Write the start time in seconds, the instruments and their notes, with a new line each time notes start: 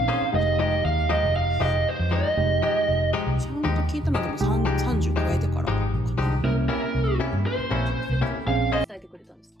Already playing: reed electric piano C4 C#4 D#4, lead electric guitar F5
0.08 clean electric guitar A#3 C#4 G#4 C5
0.21 muted fingered electric bass stroke
0.33 fingered electric bass F1, reed electric piano G#3 D#4 G4, lead electric guitar D#5
0.59 clean electric guitar F3 G#3 D#4 G4, lead electric guitar D#5
0.84 fingered electric bass D#2, lead electric guitar F5
1.09 clean electric guitar F3 G#3 D#4 G4, lead electric guitar D#5
1.23 fingered electric bass F1
1.36 lead electric guitar F5
1.60 fingered electric bass F1, clean electric guitar F3 G#3 D#4 G4, lead electric guitar D#5
1.89 lead electric guitar C5
1.99 fingered electric bass F2
2.11 clean electric guitar F3 G#3 D#4 G4, lead electric guitar D#5
2.37 fingered electric bass F1, reed electric piano G#3 D#4 G4
2.62 clean electric guitar F3 G#3 D#4 G4
2.88 fingered electric bass F1
3.13 clean electric guitar F3 G#3 D#4 G4
3.27 fingered electric bass C2
3.52 muted fingered electric bass stroke
3.64 fingered electric bass D#2, clean electric guitar F3 G#3 D#4 G4
4.03 fingered electric bass F1
4.15 clean electric guitar F3 G#3 D#4 G4
4.28 muted fingered electric bass stroke
4.40 fingered electric bass C2, reed electric piano G#3 D#4 G4
4.65 clean electric guitar F3 G#3 D#4 G4
4.91 fingered electric bass D#2
5.16 clean electric guitar F3 G#3 D#4 G4
5.30 fingered electric bass F1
5.67 fingered electric bass G#1, clean electric guitar F3 G#3 D#4 G4
5.93 fingered electric bass A#1
6.18 fingered electric bass C2, clean electric guitar F3 G#3 D#4 G4
6.43 fingered electric bass C2, reed electric piano A#3 C#4 E4, lead electric guitar A#4
6.69 clean electric guitar C3 A#3 C#4 E4, lead electric guitar A#4
6.95 fingered electric bass C2
7.20 clean electric guitar C3 A#3 C#4 E4
7.33 fingered electric bass G2
7.46 lead electric guitar C5
7.58 muted fingered electric bass stroke
7.71 fingered electric bass A#1, clean electric guitar C3 A#3 C#4 E4
8.10 fingered electric bass C2
8.21 clean electric guitar C3 A#3 C#4 E4
8.47 fingered electric bass A#1, reed electric piano C4 C#4 G#4, lead electric guitar F5
8.72 clean electric guitar A#3 C#4 G#4 C5, lead electric guitar D#5